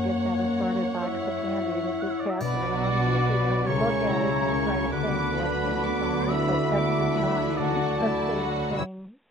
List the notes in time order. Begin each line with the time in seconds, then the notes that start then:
Already playing: F#2 A#3 C#5 F#5
0.00 C#4
0.51 F#4
1.01 E4 C#5 E5
1.49 F#4
1.95 C#5
2.01 F#5
2.11 E5
2.21 D5
2.30 E5
2.40 B1 B2 B3 D4 F#4 B4 D5 B5, triangle
2.84 D4 D5 F#5
3.26 B3 F#4 B4 D5
3.66 C#2 C#3 C#4 E4 A#4 C#5 A#5 C#6
4.09 A#3 E4 C#5 A#5
4.49 C#4 E4 A#4 C#6
4.92 D2 D3 B3 D4 F#4 B4 B5 D6
5.36 F#3 D4 B4 B5
5.84 B3 F#4 D6
6.29 B3 D4 E4 B4 E5 B5
6.74 B3 D4 F#4 D6
7.15 D4 E4 B4 B5
7.57 D3 F#3 D4 F#4 D5 F#5 A5
7.98 F#3 A3 E4 A4 A5
8.19 B5
8.37 F#3 F#4 F#5
8.41 A4
8.78 E1 E2 E3 C#4 E4 G4 C#5 C#6 E6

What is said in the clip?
get that assorted box of candy and you just pass it around and you t- you know you look at it and you try to think what's inside, but that's just not mm-hmm. a safe thing